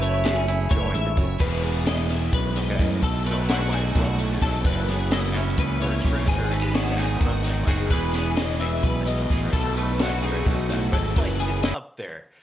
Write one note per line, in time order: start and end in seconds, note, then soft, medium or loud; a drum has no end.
0.00 0.67 F#1 medium
0.00 0.70 F#2 medium
0.00 1.40 A3 medium
0.00 0.47 E4 medium
0.00 0.25 C#5 medium
0.00 0.90 E5 medium
0.00 closed hi-hat medium
0.25 0.36 B3 medium
0.25 0.71 G#4 medium
0.25 snare loud
0.25 closed hi-hat medium
0.36 1.40 C#4 medium
0.48 1.87 E4 medium
0.48 closed hi-hat medium
0.71 0.92 F#1 medium
0.71 0.93 A2 medium
0.71 0.94 C#5 medium
0.71 kick loud
0.71 closed hi-hat medium
0.93 1.16 A1 medium
0.93 1.16 G#2 medium
0.93 1.18 E5 medium
0.93 closed hi-hat medium
1.17 1.39 F#1 medium
1.17 1.40 F#2 medium
1.17 1.40 C#5 medium
1.17 kick medium
1.17 closed hi-hat medium
1.40 2.29 E1 medium
1.40 2.32 E2 medium
1.40 1.84 E3 medium
1.40 1.64 G#3 medium
1.40 1.64 B3 medium
1.40 1.62 E4 medium
1.40 1.64 B4 medium
1.40 kick medium
1.40 crash medium
1.63 1.86 G#3 medium
1.63 1.87 B3 medium
1.63 3.26 B3 medium
1.63 1.87 E4 medium
1.63 1.87 G#4 medium
1.63 closed hi-hat medium
1.86 2.32 E3 medium
1.86 2.11 G#3 medium
1.86 2.10 B3 medium
1.86 2.07 E4 medium
1.86 3.00 G#4 medium
1.86 2.10 D#5 medium
1.86 snare loud
1.86 closed hi-hat medium
2.09 2.58 G#3 medium
2.09 2.57 B3 medium
2.09 2.54 E4 medium
2.09 2.33 E5 medium
2.09 closed hi-hat soft
2.33 2.76 B1 medium
2.33 2.55 F#2 medium
2.33 2.57 B4 medium
2.33 kick medium
2.33 closed hi-hat medium
2.56 2.79 G#2 medium
2.56 2.78 G#3 medium
2.56 2.80 B3 medium
2.56 2.80 E4 medium
2.56 3.03 D#5 medium
2.56 closed hi-hat medium
2.79 3.01 F#2 medium
2.79 3.03 A2 medium
2.79 3.01 E3 medium
2.79 3.01 G#3 medium
2.79 3.03 B3 medium
2.79 3.02 E4 medium
2.79 kick medium
2.79 closed hi-hat soft
3.01 3.91 B1 medium
3.01 3.48 B2 medium
3.01 3.94 B2 medium
3.01 3.27 F#3 medium
3.01 3.26 A3 medium
3.01 3.24 D#4 medium
3.01 3.26 A4 medium
3.01 kick medium
3.01 closed hi-hat medium
3.25 3.50 F#3 medium
3.25 4.65 A3 medium
3.25 3.50 A3 medium
3.25 3.50 D#4 medium
3.25 3.49 B4 medium
3.25 closed hi-hat medium
3.49 3.95 B2 medium
3.49 3.75 F#3 medium
3.49 3.73 A3 medium
3.49 3.71 D#4 loud
3.49 3.61 E4 medium
3.49 3.73 F#4 medium
3.49 snare medium
3.49 closed hi-hat medium
3.61 4.65 F#4 soft
3.72 4.21 F#3 soft
3.72 4.19 A3 medium
3.72 4.17 D#4 medium
3.72 4.63 D#4 medium
3.72 3.96 G#4 medium
3.72 closed hi-hat medium
3.95 4.39 B1 medium
3.95 4.18 B2 medium
3.95 4.42 F#4 medium
3.95 kick medium
3.95 snare soft
3.95 closed hi-hat medium
4.18 4.41 A2 medium
4.18 4.43 F#3 soft
4.18 4.43 A3 medium
4.18 4.44 D#4 medium
4.18 closed hi-hat medium
4.41 4.66 B1 medium
4.41 4.65 G#2 medium
4.41 4.64 B2 medium
4.41 4.66 F#3 medium
4.41 4.65 A3 medium
4.41 4.65 D#4 medium
4.41 4.65 A4 medium
4.41 kick medium
4.41 snare soft
4.41 closed hi-hat medium
4.65 5.54 F#1 medium
4.65 5.10 F#2 medium
4.65 5.81 F#2 medium
4.65 5.11 C#3 medium
4.65 4.91 E3 medium
4.65 4.89 A#3 medium
4.65 4.87 E4 medium
4.65 4.88 B4 medium
4.65 kick medium
4.65 closed hi-hat medium
4.88 5.11 E3 medium
4.88 5.12 A#3 medium
4.88 6.50 B3 soft
4.88 5.13 E4 medium
4.88 5.12 G#4 medium
4.88 snare soft
4.88 closed hi-hat medium
5.11 5.58 F#2 medium
5.11 5.58 C#3 medium
5.11 5.35 E3 medium
5.11 5.34 A#3 medium
5.11 6.28 E4 medium
5.11 5.32 E4 medium
5.11 5.35 D#5 medium
5.11 snare loud
5.11 closed hi-hat medium
5.34 5.82 E3 soft
5.34 5.81 A#3 medium
5.34 6.26 C#4 medium
5.34 5.79 E4 medium
5.34 5.58 E5 medium
5.34 closed hi-hat medium
5.58 6.02 C#2 medium
5.58 5.82 B4 medium
5.58 kick medium
5.58 snare soft
5.58 closed hi-hat medium
5.80 6.04 E2 medium
5.80 6.03 E3 soft
5.80 6.04 A#3 medium
5.80 6.05 E4 medium
5.80 6.28 C#5 medium
5.80 closed hi-hat medium
6.03 6.26 B1 medium
6.03 6.26 F#2 medium
6.03 6.26 C#3 medium
6.03 6.26 E3 medium
6.03 6.27 A#3 medium
6.03 6.27 E4 medium
6.03 kick medium
6.03 closed hi-hat soft
6.26 7.17 G#1 medium
6.26 6.72 G#2 medium
6.26 7.87 G#2 medium
6.26 6.72 D#3 medium
6.26 6.52 G#3 medium
6.26 6.50 B3 medium
6.26 6.49 D#4 loud
6.26 6.52 G#4 medium
6.26 kick medium
6.26 closed hi-hat medium
6.49 6.74 G#3 soft
6.49 6.62 A3 medium
6.49 6.75 B3 medium
6.49 6.76 D#4 medium
6.49 6.74 B4 medium
6.49 closed hi-hat medium
6.62 7.90 B3 soft
6.73 7.20 G#2 medium
6.73 7.21 D#3 medium
6.73 6.99 G#3 medium
6.73 6.98 B3 medium
6.73 6.96 D#4 medium
6.73 6.99 F#4 medium
6.73 7.67 G#4 medium
6.73 snare medium
6.73 closed hi-hat medium
6.97 7.45 G#3 medium
6.97 7.45 B3 medium
6.97 7.42 D#4 medium
6.97 7.43 D#4 medium
6.97 7.21 G#4 medium
6.97 snare soft
6.97 closed hi-hat soft
7.20 7.64 G#1 medium
7.20 7.87 D#3 medium
7.20 7.67 F#4 medium
7.20 kick medium
7.20 closed hi-hat medium
7.43 7.67 G#3 medium
7.43 7.69 B3 medium
7.43 7.70 D#4 medium
7.43 7.94 D#4 medium
7.43 closed hi-hat medium
7.67 7.90 F#1 medium
7.67 7.89 D#3 medium
7.67 7.90 G#3 medium
7.67 7.92 B3 medium
7.67 7.92 D#4 medium
7.67 7.93 F#4 medium
7.67 7.91 G#4 medium
7.67 kick medium
7.67 closed hi-hat medium
7.90 8.80 E1 medium
7.90 9.54 E2 medium
7.90 8.34 E3 medium
7.90 9.54 E3 medium
7.90 8.15 G#3 medium
7.90 8.14 B3 medium
7.90 8.12 E4 medium
7.90 8.38 G#4 medium
7.90 8.14 B4 medium
7.90 kick medium
7.90 closed hi-hat medium
8.13 8.36 G#3 soft
8.13 8.38 B3 medium
8.13 9.78 B3 medium
8.13 8.38 E4 medium
8.13 8.37 G#4 medium
8.13 snare soft
8.13 closed hi-hat medium
8.36 8.83 E3 medium
8.36 8.62 G#3 medium
8.36 8.61 B3 medium
8.36 8.59 E4 medium
8.36 9.30 G#4 medium
8.36 8.60 D#5 medium
8.36 snare loud
8.36 closed hi-hat medium
8.60 9.08 G#3 soft
8.60 9.07 B3 medium
8.60 9.05 E4 medium
8.60 8.84 E5 medium
8.60 closed hi-hat medium
8.83 9.27 B1 medium
8.83 9.52 B2 medium
8.83 9.07 B4 medium
8.83 kick medium
8.83 closed hi-hat medium
9.06 9.29 G#3 medium
9.06 9.31 B3 medium
9.06 9.31 E4 medium
9.06 9.52 D#5 medium
9.06 closed hi-hat medium
9.29 9.52 A1 medium
9.29 9.52 E3 medium
9.29 9.52 G#3 medium
9.29 9.54 B3 medium
9.29 9.53 E4 medium
9.29 9.51 G#4 soft
9.29 kick medium
9.29 closed hi-hat medium
9.52 10.43 B1 medium
9.52 9.98 B2 medium
9.52 10.47 B2 medium
9.52 9.79 F#3 medium
9.52 9.77 A3 medium
9.52 9.75 D#4 medium
9.52 9.76 A4 medium
9.52 kick medium
9.52 closed hi-hat medium
9.76 10.01 F#3 soft
9.76 10.00 A3 medium
9.76 11.17 A3 medium
9.76 10.02 D#4 medium
9.76 10.00 B4 medium
9.76 closed hi-hat soft
9.99 10.46 B2 medium
9.99 10.26 F#3 medium
9.99 10.24 A3 medium
9.99 10.22 D#4 loud
9.99 10.22 F#4 medium
9.99 11.64 F#4 medium
9.99 snare loud
9.99 closed hi-hat medium
10.23 10.72 F#3 medium
10.23 10.69 A3 medium
10.23 10.68 D#4 medium
10.23 11.15 D#4 medium
10.23 10.46 G#4 medium
10.23 closed hi-hat soft
10.46 10.90 B1 medium
10.46 10.71 B2 medium
10.46 10.93 F#4 medium
10.46 kick medium
10.46 snare soft
10.46 closed hi-hat medium
10.69 10.94 A2 medium
10.69 10.93 F#3 medium
10.69 10.94 A3 medium
10.69 10.94 D#4 medium
10.69 closed hi-hat medium
10.92 11.17 G#1 medium
10.92 11.17 G#2 medium
10.92 11.15 B2 medium
10.92 11.17 F#3 medium
10.92 11.16 A3 medium
10.92 11.16 D#4 medium
10.92 11.17 A4 medium
10.92 kick medium
10.92 closed hi-hat soft
11.16 11.74 F#1 loud
11.16 11.62 F#2 medium
11.16 11.74 F#2 medium
11.16 11.63 C#3 medium
11.16 11.42 E3 medium
11.16 11.40 A#3 medium
11.16 11.39 E4 loud
11.16 11.40 B4 medium
11.16 kick medium
11.16 closed hi-hat medium
11.39 11.64 E3 medium
11.39 11.64 A#3 medium
11.39 11.74 B3 medium
11.39 11.66 E4 medium
11.39 11.63 G#4 medium
11.39 closed hi-hat medium
11.63 11.74 F#2 medium
11.63 11.74 C#3 medium
11.63 11.74 E3 loud
11.63 11.74 A#3 loud
11.63 11.74 E4 medium
11.63 11.74 D#5 medium
11.63 snare loud
11.63 closed hi-hat medium